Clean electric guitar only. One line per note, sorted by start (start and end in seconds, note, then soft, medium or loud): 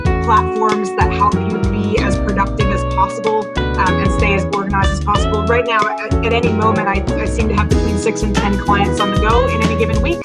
0.06 1.93 F#4 medium
2.61 3.57 C#5 loud
3.58 3.87 B4 medium
3.89 4.48 C#5 medium
4.84 4.93 D5 medium
5.15 6.38 E5 loud
6.38 7.03 D5 loud
8.37 8.96 B4 medium
9.00 9.29 D#5 loud
9.33 10.22 C#5 medium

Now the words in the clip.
platforms that help you be as productive as possible um, and stay as organized as possible. Right now, at, at, any moment, I, I seem to have between six and 10 clients on the go in any given week.